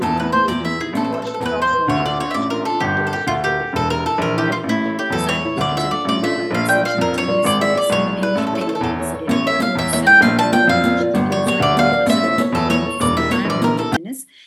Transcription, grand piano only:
0.01 0.32 E2 loud
0.47 0.78 E2 medium
0.93 1.24 A1 medium
1.40 1.71 E2 medium
1.88 2.18 D2 loud
2.34 2.65 A1 medium
2.81 3.11 G1 loud
3.27 3.57 D2 loud
3.73 4.03 E1 loud
4.18 4.49 A#1 loud
4.64 4.94 A1 medium
5.10 5.41 E2 medium
5.57 5.88 D2 loud
6.05 6.35 A1 medium
6.51 6.81 A#1 loud
6.98 7.28 F2 medium
7.45 7.74 G#1 medium
7.90 8.20 B1 medium
8.35 8.65 A1 loud
8.81 9.11 E2 loud
9.27 9.58 A1 loud
9.75 10.05 E2 medium
10.21 10.51 A#1 loud
10.67 10.98 F2 loud
11.14 11.44 G1 medium
11.60 11.90 D2 loud
12.06 12.36 A1 loud
12.52 12.82 E2 loud
13.00 13.30 E1 loud
13.45 13.75 A#1 medium
13.92 13.96 D2 loud

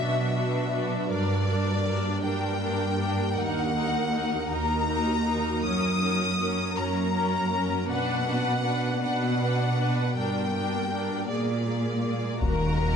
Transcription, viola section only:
0.00 0.34 D4 soft
0.00 0.34 F#4 soft
0.35 0.71 D4 soft
0.35 0.71 F#4 soft
0.72 1.09 D4 soft
0.72 1.09 F#4 soft
1.10 1.47 D4 soft
1.10 1.47 A#4 medium
1.48 1.84 D4 soft
1.48 1.84 A#4 soft
1.86 2.22 D4 soft
1.86 2.22 A#4 soft
2.23 2.60 D4 soft
2.23 2.60 A#4 soft
2.61 2.98 D4 soft
2.61 2.98 A#4 medium
2.99 3.36 D4 soft
2.99 3.36 A#4 soft
3.37 3.74 D#4 medium
3.37 3.74 A#4 medium
3.75 4.12 D#4 soft
3.75 4.12 A#4 medium
4.13 4.49 D#4 soft
4.13 4.49 A#4 soft
4.51 4.86 D#4 soft
4.51 4.86 A#4 soft
4.87 5.24 D#4 soft
4.87 5.24 A#4 medium
5.25 5.62 D#4 soft
5.25 5.62 A#4 medium
5.63 6.00 C#4 medium
5.63 6.00 A#4 medium
6.01 6.37 C#4 medium
6.01 6.37 A#4 medium
6.39 6.76 C#4 soft
6.39 6.76 A#4 soft
6.77 7.13 C#4 medium
6.77 7.13 A#4 medium
7.14 7.50 C#4 soft
7.14 7.51 A#4 soft
7.52 7.89 C#4 soft
7.52 7.89 A#4 soft
7.90 8.26 D4 medium
7.90 8.26 B4 medium
8.27 8.64 D4 soft
8.27 8.64 B4 medium
8.65 9.02 D4 soft
8.65 9.01 B4 soft
9.03 9.40 D4 soft
9.03 9.40 B4 soft
9.41 9.77 D4 soft
9.41 9.77 B4 soft
9.79 10.15 D4 soft
9.79 10.15 B4 soft
10.16 10.52 D4 soft
10.16 10.52 A#4 soft
10.54 10.90 D4 soft
10.54 10.90 A#4 soft
10.91 11.28 D4 soft
10.91 11.28 A#4 soft
11.29 11.66 A#3 soft
11.29 11.66 G#4 soft
11.67 12.03 A#3 soft
11.67 12.03 G#4 soft
12.04 12.41 A#3 soft
12.04 12.41 G#4 soft
12.42 12.95 A#3 soft
12.42 12.95 F#4 soft

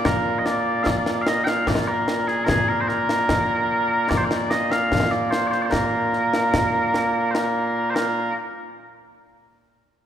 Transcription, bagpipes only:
0.00 8.33 A#2 medium
0.00 8.33 A#3 medium
0.05 0.39 A#4 loud
0.39 0.46 D#5 medium
0.46 0.83 D5 medium
0.83 1.22 D5 loud
0.83 0.87 F5 loud
1.22 1.28 F5 medium
1.28 1.44 D#5 loud
1.44 1.68 F5 medium
1.44 1.48 G5 medium
1.68 1.88 D5 medium
1.88 2.28 A#4 medium
2.28 2.44 G#4 medium
2.44 2.49 A#4 loud
2.49 2.68 G#4 loud
2.68 2.81 A#4 loud
2.81 2.88 C5 medium
2.88 4.09 A#4 loud
4.09 4.17 D5 loud
4.17 4.24 C5 medium
4.24 4.51 D5 loud
4.51 4.71 D#5 loud
4.71 5.11 F5 medium
5.11 5.30 D5 medium
5.30 5.47 C5 medium
5.47 5.51 D5 medium
5.51 5.62 C5 medium
5.62 5.71 C5 medium
5.62 5.65 D5 medium
5.71 7.31 A#4 medium
7.31 7.90 A#4 medium
7.31 7.34 C5 medium
7.90 7.95 C5 medium
7.95 8.33 A#4 medium

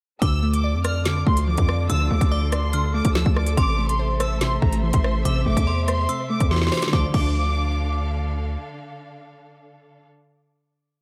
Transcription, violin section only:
0.22 0.51 E6 loud
0.53 0.83 D6 medium
0.85 1.04 F6 medium
1.06 1.25 D6 medium
1.27 1.46 C6 medium
1.47 1.87 D6 medium
1.90 2.08 E6 loud
2.10 2.50 D6 medium
2.52 2.92 C6 medium
2.95 3.13 D6 medium
3.15 3.34 E6 medium
3.37 3.56 D6 medium
3.58 3.87 D6 loud
3.89 4.18 C6 medium
4.21 4.39 E6 medium
4.41 4.60 C6 medium
4.62 4.81 A#5 medium
4.84 5.23 C6 medium
5.25 5.44 E6 loud
5.46 5.86 D6 medium
5.88 6.28 C6 medium
6.30 6.49 D6 medium
6.51 6.91 C6 medium
6.93 7.05 D6 medium
7.14 8.15 D6 medium

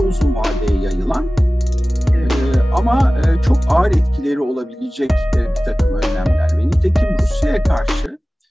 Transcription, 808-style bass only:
0.00 0.20 D#1 loud
0.21 0.66 D#1 loud
0.68 1.35 D#1 loud
1.37 2.04 B1 loud
2.07 2.52 B1 loud
2.54 2.98 B1 loud
3.00 3.23 B1 loud
3.24 3.46 B1 loud
3.47 3.69 B1 loud
3.70 3.92 B1 loud
3.93 4.16 B1 loud
5.10 5.32 D#1 loud
5.33 5.78 D#1 loud
5.79 6.24 D#1 loud
6.26 6.71 D#2 loud
6.72 6.95 D#2 loud
6.96 7.18 D#1 loud
7.19 7.41 D#1 loud
7.42 7.64 D#1 loud
7.65 8.06 D#1 loud

